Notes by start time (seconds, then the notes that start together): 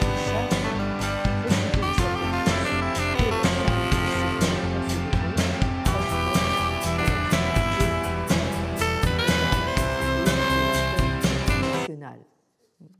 Already playing: B3 D4 G4 D5 B5
0.01 G1 G2 D3 G3 B3 D4 G4 B4, kick, closed hi-hat
0.15 snare
0.25 G1 D3 G3 B3 D4 G4 B4
0.51 G1 G2 D3 G3 B3 D4 G4, snare, closed hi-hat
0.63 A3
0.74 G1 G4
0.79 G3
0.99 G1 G3 B3 D4 G4, closed hi-hat
1.24 G2 G3 B3 D4 G4, kick
1.47 G2 D3 G3 B3 D4 G4, snare, closed hi-hat
1.72 E1 G3 B3 D4 G4, kick
1.82 G4
1.97 F1 F3 A3 C4 F4 G4 A4 F5 A5, kick, closed hi-hat
2.15 G4
2.21 F1 A3 C4 F4 G4 A4
2.32 F4
2.46 F1 F3 A3 C4 G4, snare, closed hi-hat
2.50 E4
2.65 D4
2.71 F1 G4
2.82 E4
2.95 F1 F3 A3 C4 G4, closed hi-hat
2.99 D4
3.15 B3
3.19 F1 A3 C4 G4, kick
3.23 A3
3.31 A3
3.43 F1 F3 A3 C4 G4, snare, closed hi-hat
3.68 A1 A3 C4 G4, kick
3.91 F1 F3 A3 C4 F4 G4 A4, kick, closed hi-hat
4.05 snare
4.14 F1 C4 F4 G4 A4
4.19 A3
4.38 F1 F3 A3, snare, closed hi-hat
4.43 C4 G4
4.63 F1 G4
4.87 F1 F3 A3, closed hi-hat
4.92 C4 G4
5.13 F2 A3 C4 G4, kick
5.36 F2 F3 A3 C4, snare, closed hi-hat
5.40 G4
5.62 F1 A3 C4 G4, kick
5.84 E1 E2 B2 E3 G3 B3 E4 G4 B4 E5 B5, kick, closed hi-hat, shaker
5.89 E4
5.99 snare, shaker
6.09 E1 B2 G3 B3 E4 G4 B4, shaker
6.14 E3
6.34 E1 E2 B2 E3 G3 B3 E4, snare, closed hi-hat, shaker
6.48 snare
6.57 E1 E4, shaker
6.81 E1 E3 G3 B3, closed hi-hat, shaker
6.85 E4
6.98 D4
7.05 E1 E4, kick, shaker
7.09 E3 G3 B3
7.30 E1 E2 B2 E3 G3 B3 E4, snare, closed hi-hat, shaker
7.55 G1 B3 E4, kick, shaker
7.60 E3 G3
7.70 snare
7.79 E1 E2 B2 E3 G3 E4 G4 B4 D5, kick, closed hi-hat, shaker
7.83 B3 E4
8.04 E1 B2 G3 B3 E4 G4 B4, shaker
8.08 E3
8.27 E1 E2 B2 E3 G3, snare, closed hi-hat, shaker
8.32 B3 E4
8.52 E1 E4, shaker
8.77 E1 E3 G3 B3, closed hi-hat, shaker
8.81 E4 A4
9.02 E2 G3 B3 E4 B4, kick, shaker
9.06 E3
9.18 B4
9.27 E2 B2 E3 G3 B3 E4, snare, closed hi-hat, shaker
9.52 E1 E3 G3 B3 E4, kick, shaker
9.67 C5
9.76 C2 C3 E3 G3 C4 E4 G4 C5 E5 C6, kick, closed hi-hat, shaker
9.90 shaker
9.99 C2 E3 C4 E4 G4 C5, shaker
10.04 G3
10.25 C2 C3 E3 G3 C4 E4 C5, snare, closed hi-hat, shaker
10.39 snare
10.49 C2 E4, shaker
10.73 C2 E3 G3 C4 E4, closed hi-hat, shaker
10.97 C2 E4, kick, shaker
11.01 G3 C4
11.21 C2 C3 E3, snare, closed hi-hat, shaker
11.26 G3 C4 E4
11.46 F#1 C4 D4 E4, kick, shaker
11.52 G3
11.61 C4, snare
11.72 C3 E3 G3 B3 C4 E4 G4 C5